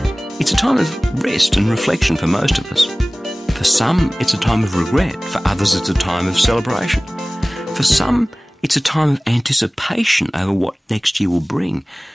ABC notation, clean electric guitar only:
X:1
M:4/4
L:1/16
Q:"Swing 16ths" 1/4=122
K:Gdor
V:1 name="Clean electric guitar"
G d z2 g G B G F z d z2 G z2 | G d z2 g G B G F z d z2 G z2 | F c z2 f F A F E z c z2 F z2 | F c z2 f F A F E z c z2 F z2 |
G2 z12 z2 |]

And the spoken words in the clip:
It's a time of rest and reflection for most of us. For some, it's a time of regret. For others, it's a time of celebration. For some, it's a time of anticipation over what next year will bring.